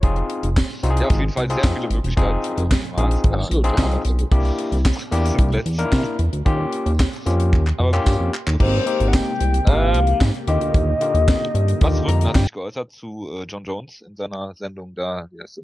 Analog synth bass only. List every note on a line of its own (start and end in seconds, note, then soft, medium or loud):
0.03 0.23 F1 loud
0.43 0.63 F1 loud
0.83 1.03 C2 medium
1.10 1.30 G#1 loud
1.37 1.57 C2 medium
1.64 1.74 F2 loud
1.90 2.00 G#1 medium
2.04 2.14 E1 medium
2.17 2.37 F1 loud
2.58 2.77 F1 loud
2.98 3.17 A#1 loud
3.24 3.44 G#1 loud
3.51 3.71 A#1 medium
3.78 3.98 C2 loud
4.05 4.25 B1 medium
4.32 4.51 C2 loud
4.72 4.91 C2 loud
5.12 5.32 E2 medium
5.39 5.58 C2 loud
5.66 5.85 E2 medium
5.93 6.02 C3 loud
6.19 6.29 E2 medium
6.33 6.42 D2 medium
6.46 6.66 D#2 loud
6.86 7.06 D#2 loud
7.26 7.54 F2 loud
7.53 7.73 D#2 medium
7.80 7.99 F2 medium
8.06 8.16 G2 loud
8.20 8.30 F2 medium
8.47 8.57 D#2 loud
8.60 8.80 G#1 loud
9.00 9.20 G#1 medium
9.40 9.60 C2 loud
9.67 9.96 G#1 medium
9.94 10.14 C2 medium
10.21 10.31 G#2 loud
10.48 10.57 D#2 loud
10.61 10.71 D2 medium
10.74 10.94 D#2 loud
11.14 11.34 D#2 loud
11.55 11.74 G2 loud
11.81 12.01 D#2 loud
12.08 12.28 F2 medium
12.35 12.47 G2 loud